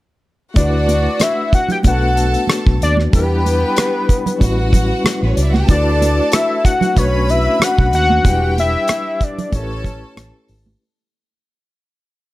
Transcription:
0.54 1.06 D2 medium
0.54 1.81 A3 medium
0.54 1.82 D4 medium
0.54 1.83 E4 medium
0.54 1.51 F#4 medium
0.54 1.23 D5 medium
0.54 1.51 F#5 medium
0.54 kick medium
0.54 closed hi-hat medium
0.54 muted conga soft
0.58 1.83 F#4 medium
0.58 1.84 B4 medium
0.88 closed hi-hat medium
0.88 muted conga soft
1.20 1.53 E5 medium
1.20 cross-stick medium
1.20 closed hi-hat medium
1.20 high conga medium
1.53 1.70 F#5 loud
1.53 kick medium
1.53 closed hi-hat medium
1.69 1.78 G5 medium
1.69 closed hi-hat soft
1.69 low conga medium
1.82 2.35 B1 medium
1.82 3.09 A3 medium
1.82 3.10 B3 soft
1.82 3.11 D4 medium
1.82 kick medium
1.82 closed hi-hat medium
1.82 muted conga soft
1.86 3.11 F#4 medium
1.86 2.80 A4 medium
1.86 3.12 B4 medium
1.86 2.46 F#5 medium
1.86 2.80 A5 medium
2.17 closed hi-hat medium
2.34 closed hi-hat soft
2.47 cross-stick loud
2.47 closed hi-hat medium
2.47 high conga medium
2.67 2.78 B1 medium
2.67 kick medium
2.82 3.06 D#2 medium
2.82 2.97 D5 loud
2.82 closed hi-hat medium
2.97 cross-stick soft
2.97 high conga medium
3.10 3.63 E2 medium
3.10 4.37 G3 medium
3.10 4.38 D4 medium
3.10 4.39 E4 medium
3.10 kick medium
3.10 closed hi-hat medium
3.10 muted conga soft
3.14 4.08 G4 medium
3.14 4.40 G4 medium
3.14 5.02 B4 loud
3.14 4.40 B4 medium
3.14 4.08 G5 medium
3.46 closed hi-hat medium
3.46 muted conga soft
3.76 cross-stick loud
3.76 closed hi-hat medium
3.76 high conga medium
4.09 kick medium
4.09 closed hi-hat medium
4.26 closed hi-hat medium
4.26 low conga medium
4.38 4.91 A1 medium
4.38 5.65 G3 medium
4.38 5.66 C#4 medium
4.38 5.67 E4 medium
4.38 5.14 F#4 medium
4.38 5.14 F#5 medium
4.38 kick medium
4.38 closed hi-hat medium
4.38 muted conga soft
4.43 5.68 F#4 medium
4.43 5.68 B4 medium
4.73 kick medium
4.73 closed hi-hat medium
4.73 muted conga soft
4.73 low conga soft
5.04 cross-stick loud
5.04 closed hi-hat medium
5.04 high conga medium
5.23 5.34 A1 medium
5.23 5.30 B3 medium
5.23 5.30 B4 medium
5.29 5.37 C#4 medium
5.29 5.37 C#5 medium
5.35 5.62 C#2 medium
5.35 5.45 D4 medium
5.35 5.45 D5 medium
5.35 closed hi-hat medium
5.43 5.53 E4 medium
5.43 5.53 E5 medium
5.51 5.61 F#4 medium
5.51 5.60 F#5 medium
5.51 cross-stick soft
5.51 high conga medium
5.59 5.68 G4 medium
5.59 5.68 G5 medium
5.66 6.19 D2 loud
5.66 6.92 A3 medium
5.66 6.94 D4 medium
5.66 6.95 E4 medium
5.66 6.62 A4 medium
5.66 6.35 D5 loud
5.66 6.62 A5 loud
5.66 kick medium
5.66 closed hi-hat medium
5.66 muted conga soft
5.71 6.96 F#4 medium
5.71 6.97 B4 medium
6.02 closed hi-hat medium
6.02 muted conga soft
6.32 6.64 E5 loud
6.32 cross-stick loud
6.32 closed hi-hat loud
6.32 high conga medium
6.65 6.99 F#5 loud
6.65 kick medium
6.65 closed hi-hat medium
6.81 closed hi-hat soft
6.81 low conga medium
6.94 7.47 B1 medium
6.94 8.21 A3 medium
6.94 8.22 C#4 medium
6.94 8.22 D4 soft
6.94 7.91 B4 medium
6.94 7.31 C#5 medium
6.94 7.91 B5 medium
6.94 kick medium
6.94 closed hi-hat medium
6.94 muted conga soft
6.98 8.23 F#4 medium
6.98 8.24 B4 medium
7.28 7.65 E5 loud
7.28 closed hi-hat medium
7.28 muted conga soft
7.60 7.94 F#5 loud
7.60 cross-stick medium
7.60 closed hi-hat medium
7.60 high conga medium
7.78 7.90 B1 medium
7.78 kick medium
7.93 8.18 D#2 medium
7.93 8.54 F#5 loud
7.93 closed hi-hat medium
8.10 high conga medium
8.23 8.75 E1 medium
8.23 8.31 F#3 medium
8.23 9.50 D4 medium
8.23 9.51 E4 medium
8.23 9.19 G4 medium
8.23 9.19 G5 loud
8.23 kick medium
8.23 closed hi-hat medium
8.23 muted conga soft
8.27 9.53 G3 medium
8.27 9.52 G4 medium
8.27 9.52 B4 medium
8.58 9.25 E5 loud
8.58 closed hi-hat medium
8.58 muted conga soft
8.88 cross-stick loud
8.88 closed hi-hat medium
8.88 high conga medium
9.21 9.56 D5 medium
9.21 kick medium
9.21 closed hi-hat medium
9.38 closed hi-hat soft
9.38 low conga medium
9.50 10.03 A1 medium
9.50 10.77 A3 medium
9.50 10.78 C#4 soft
9.50 10.79 E4 soft
9.50 10.47 A4 medium
9.50 10.47 A5 medium
9.50 kick medium
9.50 closed hi-hat medium
9.50 muted conga soft
9.54 10.79 G4 soft
9.54 9.62 A#4 soft
9.54 10.50 C#5 medium
9.63 10.84 B4 medium
9.84 kick medium
9.84 closed hi-hat medium
9.84 muted conga soft
9.84 low conga soft
10.17 10.30 A1 medium
10.17 cross-stick loud
10.17 closed hi-hat medium
10.17 high conga medium
10.48 10.74 G#1 medium
10.48 open hi-hat medium
10.66 high conga medium

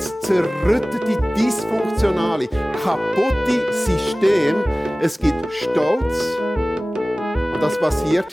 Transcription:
0.06 0.26 A4 medium
0.06 0.27 A4 medium
0.06 davul high medium
0.23 0.45 A1 loud
0.23 0.47 B4 medium
0.23 0.49 B4 medium
0.23 davul high medium
0.45 0.67 C5 medium
0.45 0.68 C5 medium
0.45 davul high medium
0.63 0.93 D2 loud
0.63 0.73 B4 medium
0.63 davul low loud
0.67 0.81 A4 medium
0.67 0.71 B4 medium
0.71 0.81 A4 medium
0.80 1.19 B4 medium
0.80 davul high medium
1.00 1.15 A3 medium
1.00 1.16 F4 medium
1.00 davul high medium
1.18 1.39 D2 medium
1.18 1.43 A4 medium
1.18 1.44 A4 medium
1.18 davul low loud
1.39 1.54 A3 medium
1.39 1.55 F4 medium
1.39 1.60 G#4 medium
1.39 1.62 G#4 medium
1.39 davul high medium
1.57 1.78 A1 loud
1.57 1.80 A4 medium
1.57 1.81 A4 medium
1.57 davul high medium
1.76 1.94 A3 medium
1.76 1.92 F4 medium
1.76 2.00 G#4 medium
1.76 davul high medium
1.96 2.26 D2 medium
1.96 2.37 A4 medium
1.96 2.51 A4 medium
1.96 davul low loud
2.15 2.30 A3 medium
2.15 2.30 F4 medium
2.34 davul high medium
2.51 2.73 D2 loud
2.51 2.75 G#4 medium
2.51 2.77 G#4 medium
2.51 davul low medium
2.74 2.93 A4 medium
2.74 2.95 A4 medium
2.74 davul high medium
2.91 3.13 A1 medium
2.91 3.15 B4 medium
2.91 3.14 B4 loud
2.91 davul high medium
3.13 3.35 C5 loud
3.13 3.34 C5 medium
3.13 davul high medium
3.30 3.61 D2 medium
3.30 3.88 B4 medium
3.30 3.87 B4 loud
3.30 davul low loud
3.50 davul high medium
3.68 3.85 A3 medium
3.68 3.84 F4 medium
3.68 davul high medium
3.86 4.08 D2 medium
3.86 4.15 A4 medium
3.86 4.16 A4 medium
3.86 davul low medium
4.06 4.24 A3 soft
4.06 4.22 F4 medium
4.06 davul high medium
4.14 4.30 C5 medium
4.14 4.29 C5 medium
4.26 4.47 A1 loud
4.26 4.67 B4 medium
4.26 4.68 B4 medium
4.26 davul high medium
4.45 4.62 A3 medium
4.45 4.61 F4 medium
4.45 davul high medium
4.57 davul high soft
4.65 4.96 D2 loud
4.65 5.08 A4 medium
4.65 davul low medium
4.76 davul high soft
4.84 4.99 A3 medium
4.84 4.99 F4 soft
4.84 davul high medium
4.95 davul high soft
5.04 davul high medium
5.13 davul high soft
5.20 5.42 E2 loud
5.20 5.40 G#4 medium
5.20 5.41 G#4 medium
5.20 davul low medium
5.41 5.59 A4 medium
5.41 davul high medium
5.60 5.82 B1 loud
5.60 5.84 B4 medium
5.60 5.83 B4 loud
5.60 davul high medium
5.81 5.97 C5 loud
5.81 6.00 C5 medium
5.81 davul high medium
5.97 6.31 E2 medium
5.97 6.57 B4 medium
5.97 6.58 B4 medium
5.97 davul low medium
6.20 davul high medium
6.37 6.54 G#3 medium
6.37 6.53 E4 medium
6.37 davul high medium
6.56 6.78 E2 loud
6.56 6.77 A4 medium
6.56 davul low medium
6.76 6.94 G#3 medium
6.76 6.92 E4 medium
6.76 davul high medium
6.95 7.17 B1 loud
6.95 7.19 A4 medium
6.95 davul high medium
7.16 7.33 G#3 medium
7.16 7.31 E4 medium
7.16 7.37 G#4 medium
7.16 7.37 G#4 loud
7.16 davul high medium
7.35 7.65 E2 loud
7.35 7.91 B4 loud
7.35 7.93 B4 medium
7.35 davul low medium
7.55 7.70 G#3 medium
7.55 7.69 E4 medium
7.55 davul high medium
7.72 davul high medium
7.89 8.12 D2 loud
7.89 8.13 G#4 medium
7.89 8.14 G#4 medium
7.89 davul low medium
8.11 8.29 A4 medium
8.11 davul high medium

